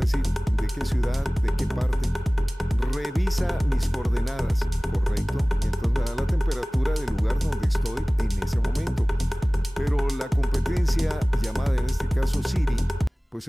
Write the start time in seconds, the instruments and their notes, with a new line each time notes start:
0.02 kick, closed hi-hat
0.14 analog synth bass F1, cross-stick, closed hi-hat
0.25 analog synth bass F1, open hi-hat
0.36 cross-stick, closed hi-hat
0.47 kick, closed hi-hat
0.58 analog synth bass F1, cross-stick, closed hi-hat
0.69 open hi-hat
0.81 analog synth bass F1, cross-stick, closed hi-hat
0.92 kick, closed hi-hat
1.03 analog synth bass D#1, cross-stick, closed hi-hat
1.14 open hi-hat
1.26 analog synth bass F1, cross-stick, closed hi-hat
1.36 kick, closed hi-hat
1.48 analog synth bass F1, cross-stick, closed hi-hat
1.59 analog synth bass G#1, open hi-hat
1.70 analog synth bass C2, cross-stick, closed hi-hat
1.81 kick, closed hi-hat
1.93 analog synth bass F1, cross-stick, closed hi-hat
2.03 analog synth bass F1, open hi-hat
2.15 cross-stick, closed hi-hat
2.26 kick, closed hi-hat
2.37 analog synth bass F1, cross-stick, closed hi-hat
2.48 open hi-hat
2.60 analog synth bass F1, cross-stick, closed hi-hat
2.71 kick, closed hi-hat
2.82 cross-stick, closed hi-hat
2.93 open hi-hat
3.05 cross-stick, closed hi-hat
3.15 kick, closed hi-hat
3.27 cross-stick, closed hi-hat
3.38 analog synth bass F1, open hi-hat
3.49 analog synth bass F1, cross-stick, closed hi-hat
3.60 kick, closed hi-hat
3.72 analog synth bass F1, cross-stick, closed hi-hat
3.83 analog synth bass F1, open hi-hat
3.94 cross-stick, closed hi-hat
4.05 kick, closed hi-hat
4.17 analog synth bass F1, cross-stick, closed hi-hat
4.27 open hi-hat
4.39 analog synth bass F1, cross-stick, closed hi-hat
4.50 kick, closed hi-hat
4.61 analog synth bass D#1, cross-stick, closed hi-hat
4.72 open hi-hat
4.84 analog synth bass F1, cross-stick, closed hi-hat
4.95 kick, closed hi-hat
5.06 analog synth bass F1, cross-stick, closed hi-hat
5.17 analog synth bass G#1, open hi-hat
5.29 analog synth bass C2, cross-stick, closed hi-hat
5.39 kick, closed hi-hat
5.51 analog synth bass F1, cross-stick, closed hi-hat
5.62 analog synth bass F1, open hi-hat
5.73 cross-stick, closed hi-hat
5.84 kick, closed hi-hat
5.96 analog synth bass F1, cross-stick, open hi-hat
6.07 open hi-hat
6.18 analog synth bass F1, cross-stick, closed hi-hat
6.29 kick, closed hi-hat
6.41 cross-stick, closed hi-hat
6.51 open hi-hat
6.63 cross-stick, closed hi-hat
6.74 kick, closed hi-hat
6.85 cross-stick, closed hi-hat
6.96 open hi-hat
7.08 analog synth bass D#1, cross-stick, closed hi-hat
7.18 kick, closed hi-hat
7.30 analog synth bass F1, cross-stick, closed hi-hat
7.41 analog synth bass F1, open hi-hat
7.52 cross-stick, closed hi-hat
7.63 kick, closed hi-hat
7.75 analog synth bass F1, cross-stick, closed hi-hat
7.86 open hi-hat
7.97 analog synth bass F1, cross-stick, closed hi-hat
8.08 kick, closed hi-hat
8.20 analog synth bass D#1, cross-stick, closed hi-hat
8.30 open hi-hat
8.42 analog synth bass F1, cross-stick, closed hi-hat
8.53 kick, closed hi-hat
8.64 analog synth bass F1, cross-stick, closed hi-hat
8.75 analog synth bass G#1, open hi-hat
8.87 analog synth bass C2, cross-stick, closed hi-hat
8.98 kick, closed hi-hat
9.09 analog synth bass F1, cross-stick, closed hi-hat
9.20 analog synth bass F1, open hi-hat
9.32 cross-stick, closed hi-hat
9.42 kick, closed hi-hat
9.54 analog synth bass F1, cross-stick, closed hi-hat
9.65 open hi-hat
9.76 analog synth bass F1, cross-stick, closed hi-hat
9.87 kick, closed hi-hat
9.99 cross-stick, closed hi-hat
10.10 open hi-hat
10.21 cross-stick, closed hi-hat
10.32 kick, closed hi-hat
10.43 cross-stick, closed hi-hat
10.54 analog synth bass F1, open hi-hat
10.66 analog synth bass F1, cross-stick, closed hi-hat
10.77 kick, closed hi-hat
10.88 analog synth bass F1, cross-stick, closed hi-hat
10.99 analog synth bass F1, open hi-hat
11.11 cross-stick, closed hi-hat
11.22 kick, closed hi-hat
11.33 analog synth bass F1, cross-stick, closed hi-hat
11.44 open hi-hat
11.55 analog synth bass F1, cross-stick, closed hi-hat
11.66 kick, closed hi-hat
11.78 analog synth bass D#1, cross-stick, closed hi-hat
11.89 open hi-hat
12.00 analog synth bass F1, cross-stick, closed hi-hat
12.11 kick, closed hi-hat
12.23 analog synth bass F1, cross-stick, closed hi-hat
12.33 analog synth bass G#1, open hi-hat
12.45 analog synth bass C2, cross-stick, closed hi-hat
12.56 kick, closed hi-hat
12.67 analog synth bass F1, cross-stick, closed hi-hat
12.78 analog synth bass F1, open hi-hat
12.90 cross-stick, closed hi-hat
13.01 kick, closed hi-hat